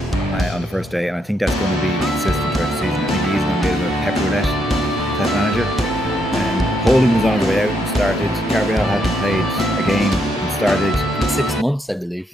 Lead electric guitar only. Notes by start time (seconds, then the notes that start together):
2.01 E5
2.83 B4
3.11 A4
3.23 E4
3.35 A4
3.61 F#4
4.44 D5
5.28 E5
5.56 D5
5.83 A4
8.78 D5
9.59 E5
9.89 D5
10.70 E5
11.50 B4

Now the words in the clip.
uh, on the first day, and I think that's going to be consistent throughout the season. I think he is going to be a bit of a pep roulette type manager. Um, Holding was on his way out and started. Gabriel hadn't played a game and started. in six months, I believe.